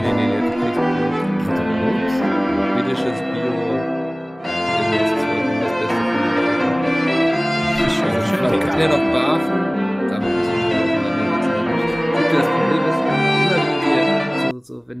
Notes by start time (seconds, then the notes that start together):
0.04 B1 B3 D4 F4 B4 F5
0.40 E4
0.51 F4
0.76 E2 B3 D4 G4 B4 D5
1.12 A4
1.24 G3
1.48 F2 A3 C4 F4 A4 C5
1.87 B3
1.99 C4
2.20 G2 G3 B3 D4 F4 G4 F5
2.31 E4
2.37 D4
2.45 E4
2.53 D4
2.62 E4
2.69 D4
2.94 C2 E3 C4 E5
3.69 C4 E4 G4
4.42 F2 A3 F4 F5
4.68 C3
4.92 E4 F4 A4 E5
5.16 D4 F4 A4 D5
5.40 C4
5.64 C4 F4 A4 C5
5.88 A#1 F3 A#3 A#4
6.14 D4
6.36 D4 F4 A#4 D5
6.60 C2 E3 C4 C5
6.83 C4 D4 D5
7.07 E4 G4 E5
7.31 D2 F3 F4 F5
7.55 A3
7.78 D4 E4 F4 E5
8.02 A#1 G3 D4 D5
8.26 G3
8.38 C4 C5
8.49 D4 G4 D5
8.73 C2 G3 E4 E5
9.01 G2
9.24 C4 G4
9.48 G3 C4 G4
9.72 G3 A3
9.98 A#3 C4 G4
10.22 F2 A3 F4 F5
10.47 C3
10.71 C4 E4 F4 E5
10.95 F3 C4 D4 F4 D5
11.19 A3
11.41 C4 F4 C5
11.64 A#1 E3 A#3 A#4
11.90 A#3
12.11 D4 F4 D5
12.35 C2 C4 C5
12.60 G3
12.84 C4 E4
13.08 D2 D3 G4 G5
13.33 F3
13.56 A3 F4 A4 F5
13.79 C2 E4 E5
14.06 G3
14.18 D4 D5
14.29 C4 E4 A#4 E5